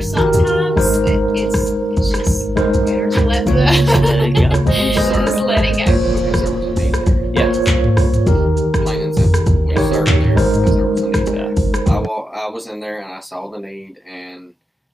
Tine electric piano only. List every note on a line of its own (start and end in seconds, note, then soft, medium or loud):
0.00 0.16 D#3 medium
0.00 0.16 D#4 medium
0.00 0.24 G4 medium
0.00 0.18 A#4 loud
0.16 0.76 D#3 loud
0.16 0.75 D#4 medium
0.16 0.25 F#4 medium
0.16 0.76 A#4 loud
0.24 0.80 G4 medium
0.76 1.73 G#3 medium
0.76 1.74 D#4 medium
0.76 1.74 A#4 medium
0.76 1.75 C5 loud
2.56 3.16 G#3 medium
2.56 3.17 D#4 medium
2.56 3.17 A#4 medium
2.56 3.17 C5 loud
3.46 4.28 C#3 medium
3.46 4.28 A#3 medium
3.46 4.28 F4 medium
3.46 4.29 C#5 loud
4.66 4.91 G#3 loud
4.66 4.92 G#4 medium
4.66 4.92 C5 medium
4.66 4.92 D#5 loud
4.96 5.56 G#3 medium
4.96 5.56 G#4 medium
4.96 5.57 C5 medium
4.96 5.57 D#5 loud
5.86 6.68 A#3 medium
5.86 6.68 F4 medium
5.86 6.68 C5 medium
5.86 6.69 C#5 medium
7.36 7.96 A#3 medium
7.36 7.96 F4 medium
7.36 7.97 C5 medium
7.36 7.97 C#5 loud
8.26 9.08 D#3 medium
8.26 9.08 D#4 medium
8.26 9.08 G4 medium
8.26 9.09 A#4 medium
9.76 10.36 D#3 medium
9.76 10.35 D#4 medium
9.76 10.37 G4 medium
9.76 10.37 C#5 loud
10.36 11.33 G#3 medium
10.36 11.34 D#4 medium
10.36 11.34 A#4 medium
10.36 11.34 C5 loud